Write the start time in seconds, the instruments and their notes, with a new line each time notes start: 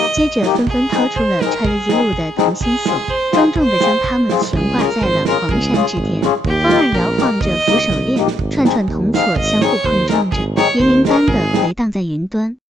Already playing: fiddle D#5
0.17 kick
0.43 accordion A#3 D#4 G4, snare, hi-hat pedal
0.55 snare
0.67 fiddle G#4, kick
0.92 accordion C4 D#4 G#4, snare, hi-hat pedal
1.16 fiddle C5, kick
1.41 accordion C4 D#4 G#4, fiddle A#4, snare, hi-hat pedal
1.65 fiddle G#4, kick
1.89 accordion C4 D#4 G#4, snare, hi-hat pedal
2.13 kick
2.37 accordion C4 D#4 G#4, snare, hi-hat pedal
2.61 fiddle G#4, kick
2.86 accordion C4 F4 G#4, snare, hi-hat pedal
3.08 fiddle C5, kick
3.32 accordion C4 F4 G#4, fiddle G#4, snare, hi-hat pedal
3.56 fiddle C5, kick
3.80 accordion C4 F4 G#4, snare, hi-hat pedal
4.04 kick
4.30 accordion C4 F4 G#4, snare, hi-hat pedal
4.41 snare
4.53 tuba C#2, fiddle G#4, kick
4.79 accordion C#4 F4 G#4, fiddle A#4, snare, hi-hat pedal
5.01 tuba G#1, fiddle C5, kick
5.25 accordion C#4 F4 G#4, fiddle A#4, snare, hi-hat pedal
5.49 tuba C#2, fiddle G#4, kick
5.74 accordion C#4 F4 G#4, snare, hi-hat pedal
5.97 tuba G#1, kick
6.22 accordion C#4 F4 G#4, snare, hi-hat pedal
6.45 tuba D#2, fiddle G4, kick
6.70 accordion A#3 D#4 G4, snare, hi-hat pedal
6.92 tuba A#1, fiddle A#4, kick
7.18 accordion A#3 D#4 G4, snare, hi-hat pedal
7.41 tuba D#2, fiddle D#5, kick
7.67 tuba C#2, accordion A#3 D#4 G4, snare, hi-hat pedal
7.90 tuba C2, kick, snare
8.16 tuba A#1, accordion A#3 D#4 G4, snare, hi-hat pedal
8.28 snare
8.39 tuba G#1, kick
8.53 snare
8.64 accordion C4 D#4 G#4, snare, hi-hat pedal
8.88 tuba D#2, kick
9.14 accordion C4 D#4 G#4, fiddle F5, snare, hi-hat pedal
9.36 tuba G#1, fiddle D#5, kick
9.61 accordion C4 D#4 G#4, fiddle C#5, snare, hi-hat pedal
9.84 tuba D#2, fiddle C5, kick
10.09 accordion C4 D#4, fiddle A#4, snare, hi-hat pedal
10.13 accordion G#4
10.31 tuba G#1, fiddle G#4, kick
10.56 accordion C4 D#4 G#4, fiddle C#5, snare, hi-hat pedal
10.79 tuba D#2, fiddle C5, kick
11.05 accordion C4 D#4 G#4, fiddle A#4, snare, hi-hat pedal
11.27 tuba G#1, fiddle G#4, kick
11.54 accordion C4 D#4 G#4, snare, hi-hat pedal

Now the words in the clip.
接着纷纷掏出了揣了一路的同心锁，庄重的将它们悬挂在了黄山之巅。风儿摇晃着扶手链，串串铜锁相互碰撞着，银铃般的回荡在云端。